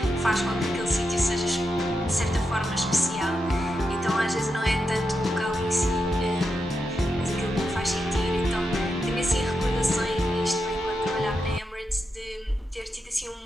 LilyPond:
<<
  \new Staff \with { instrumentName = "Transistor combo organ" } { \time 4/4 \key f \lydian \tempo 4 = 103 f'2.~ f'8 r8 | r4. e'8 f'8 g'4 a'8 | a'2. r4 | f'8 f'8 g'4 a'8 f'8 g'8 f'8 |
a'2.~ a'8 r8 | }
  \new Staff \with { instrumentName = "Distorted electric guitar" } { \time 4/4 \key f \lydian <f a c' f' a'>8 c'8 a'8 f'8 a'8 f'8 c'8 a8 | f8 c'8 a'8 f'8 a'8 f'8 c'8 a8 | f8 c'8 a'8 f'8 a'8 f'8 c'8 a8 | f8 c'8 a'8 f'8 a'8 f'8 c'8 a8 |
f8 c'8 a'8 f'8 a'8 f'8 c'8 a8 | }
  \new Staff \with { instrumentName = "Picked electric bass" } { \clef bass \time 4/4 \key f \lydian f,,8 c,8 f,16 r16 f,4.~ f,16 a,,16 g,,16 f,,16 | f,,8 c,8 f,16 r16 f,2 d,16 r16 | f,,8 c,8 f,16 r16 f,2 d,16 r16 | f,,8 c,8 f,16 r16 f,2 d,16 r16 |
f,,8 c,8 f,16 r16 f,8 r2 | }
  \new DrumStaff \with { instrumentName = "Drums" } \drummode { \time 4/4 <hh bd>8 hh8 <hh sn>8 <hh bd>8 <hh bd>8 hh8 sn8 toml16 tomfh16 | <hh bd>8 hh8 <hh sn>8 hh8 <hh bd>8 <hh bd>8 <hh sn>8 hh8 | <hh bd>8 hh8 <hh sn>8 hh8 <hh bd>8 <hh bd>8 <hh sn>8 hh8 | <hh bd>8 hh8 <hh sn>8 hh8 <hh bd>8 <hh bd>8 <hh sn>8 hh8 |
<hh bd>8 hh8 <hh sn>8 <hh bd>8 r4 sn16 tommh16 toml16 tomfh16 | }
>>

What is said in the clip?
faz com que aquele sítio seja de certa forma especial. Então às vezes não é tanto o local em si, um, mas aquilo que me faz sentir. Então tenho assim recordações, e isto foi enquanto trabalhava na Emirates, de ter tido assim um